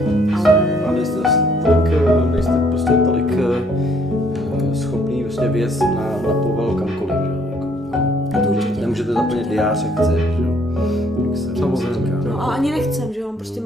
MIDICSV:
0, 0, Header, 1, 2, 480
1, 0, Start_track
1, 0, Tempo, 811908
1, 29, Time_signature, 4, 2, 24, 8
1, 2429, Tempo, 851064
1, 4349, Tempo, 826446
1, 5309, Tempo, 800000
1, 7677, End_track
2, 0, Start_track
2, 0, Title_t, "Felt piano"
2, 0, Program_c, 0, 0
2, 0, Control_c, 0, 64, 127
2, 0, Note_on_c, 0, 63, 50
2, 0, Note_on_c, 0, 71, 80
2, 34, Note_on_c, 0, 44, 50
2, 37, Control_c, 0, 64, 0
2, 151, Control_c, 0, 64, 127
2, 267, Note_on_c, 0, 75, 93
2, 276, Note_on_c, 0, 51, 47
2, 284, Note_off_c, 0, 71, 0
2, 511, Note_on_c, 0, 59, 47
2, 722, Note_off_c, 0, 63, 0
2, 737, Note_on_c, 0, 78, 83
2, 741, Note_off_c, 0, 51, 0
2, 750, Note_on_c, 0, 51, 42
2, 757, Note_off_c, 0, 75, 0
2, 961, Note_off_c, 0, 44, 0
2, 971, Note_off_c, 0, 59, 0
2, 977, Note_on_c, 0, 76, 76
2, 978, Note_off_c, 0, 51, 0
2, 985, Note_on_c, 0, 40, 54
2, 985, Note_on_c, 0, 68, 55
2, 986, Note_off_c, 0, 78, 0
2, 988, Control_c, 0, 64, 0
2, 1109, Control_c, 0, 64, 127
2, 1202, Note_off_c, 0, 76, 0
2, 1221, Note_on_c, 0, 75, 65
2, 1224, Note_on_c, 0, 47, 42
2, 1455, Note_on_c, 0, 76, 60
2, 1465, Note_on_c, 0, 59, 45
2, 1467, Note_off_c, 0, 75, 0
2, 1695, Note_off_c, 0, 47, 0
2, 1696, Note_on_c, 0, 78, 67
2, 1704, Note_off_c, 0, 76, 0
2, 1704, Note_on_c, 0, 47, 40
2, 1704, Note_on_c, 0, 69, 48
2, 1921, Note_off_c, 0, 40, 0
2, 1921, Note_off_c, 0, 68, 0
2, 1931, Note_off_c, 0, 59, 0
2, 1938, Note_off_c, 0, 47, 0
2, 1946, Note_on_c, 0, 42, 50
2, 1950, Control_c, 0, 64, 0
2, 2061, Control_c, 0, 64, 127
2, 2182, Note_on_c, 0, 49, 44
2, 2429, Note_on_c, 0, 57, 44
2, 2653, Note_off_c, 0, 49, 0
2, 2661, Note_on_c, 0, 49, 39
2, 2890, Note_off_c, 0, 57, 0
2, 2898, Note_on_c, 0, 57, 46
2, 3137, Note_off_c, 0, 49, 0
2, 3144, Note_on_c, 0, 75, 53
2, 3145, Note_on_c, 0, 49, 41
2, 3360, Note_off_c, 0, 78, 0
2, 3363, Note_off_c, 0, 69, 0
2, 3370, Note_off_c, 0, 75, 0
2, 3385, Note_on_c, 0, 54, 45
2, 3387, Note_on_c, 0, 80, 52
2, 3626, Note_off_c, 0, 49, 0
2, 3628, Note_on_c, 0, 69, 43
2, 3632, Note_on_c, 0, 73, 53
2, 3635, Note_on_c, 0, 49, 39
2, 3850, Note_off_c, 0, 57, 0
2, 3851, Note_off_c, 0, 42, 0
2, 3851, Note_off_c, 0, 80, 0
2, 3858, Note_off_c, 0, 54, 0
2, 3867, Note_off_c, 0, 49, 0
2, 3872, Note_on_c, 0, 42, 39
2, 3879, Control_c, 0, 64, 0
2, 3972, Control_c, 0, 64, 127
2, 4114, Note_on_c, 0, 76, 58
2, 4115, Note_on_c, 0, 49, 32
2, 4127, Note_off_c, 0, 73, 0
2, 4353, Note_on_c, 0, 61, 37
2, 4568, Note_off_c, 0, 69, 0
2, 4570, Note_off_c, 0, 76, 0
2, 4588, Note_off_c, 0, 49, 0
2, 4593, Note_on_c, 0, 78, 55
2, 4597, Note_on_c, 0, 49, 36
2, 4808, Note_off_c, 0, 42, 0
2, 4819, Note_off_c, 0, 61, 0
2, 4821, Note_off_c, 0, 78, 0
2, 4827, Note_off_c, 0, 49, 0
2, 4830, Note_on_c, 0, 78, 56
2, 4835, Note_on_c, 0, 71, 41
2, 4836, Note_on_c, 0, 44, 41
2, 4838, Control_c, 0, 64, 0
2, 4947, Control_c, 0, 64, 127
2, 5071, Note_on_c, 0, 51, 30
2, 5304, Note_on_c, 0, 80, 53
2, 5308, Note_on_c, 0, 59, 40
2, 5324, Note_off_c, 0, 78, 0
2, 5535, Note_off_c, 0, 80, 0
2, 5547, Note_off_c, 0, 51, 0
2, 5556, Note_on_c, 0, 51, 32
2, 5556, Note_on_c, 0, 78, 57
2, 5776, Note_off_c, 0, 44, 0
2, 5776, Note_off_c, 0, 71, 0
2, 5782, Note_off_c, 0, 59, 0
2, 5791, Note_off_c, 0, 51, 0
2, 5791, Note_on_c, 0, 75, 59
2, 5799, Note_on_c, 0, 40, 41
2, 5802, Note_on_c, 0, 68, 42
2, 5805, Control_c, 0, 64, 0
2, 5806, Note_off_c, 0, 78, 0
2, 5896, Control_c, 0, 64, 127
2, 6037, Note_on_c, 0, 47, 35
2, 6267, Note_on_c, 0, 73, 49
2, 6271, Note_off_c, 0, 68, 0
2, 6275, Note_on_c, 0, 56, 40
2, 6280, Note_on_c, 0, 68, 33
2, 6282, Note_off_c, 0, 75, 0
2, 6500, Note_off_c, 0, 47, 0
2, 6509, Note_on_c, 0, 47, 39
2, 6721, Note_off_c, 0, 40, 0
2, 6733, Note_off_c, 0, 56, 0
2, 6739, Note_off_c, 0, 47, 0
2, 6747, Note_on_c, 0, 42, 47
2, 6753, Control_c, 0, 64, 0
2, 6874, Control_c, 0, 64, 127
2, 6959, Note_off_c, 0, 73, 0
2, 6965, Note_off_c, 0, 68, 0
2, 6988, Note_on_c, 0, 49, 34
2, 7231, Note_on_c, 0, 61, 41
2, 7457, Note_off_c, 0, 49, 0
2, 7466, Note_on_c, 0, 49, 33
2, 7466, Note_on_c, 0, 71, 54
2, 7677, Note_off_c, 0, 42, 0
2, 7677, Note_off_c, 0, 49, 0
2, 7677, Note_off_c, 0, 61, 0
2, 7677, Note_off_c, 0, 71, 0
2, 7677, End_track
0, 0, End_of_file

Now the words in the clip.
ale... Ale nejste zase tolik, eh, nejste prostě tolik eh, schopný prostě věc na, na povel kamkoliv, že jo. Jako, No. No to nemůžete, určitě, nemůžete zaplnit určitě. diář, jak chceš, že jo. Jak se, Samozřejmě, Jak se říká, je No a ani nechcem, že jo, prostě Hmm.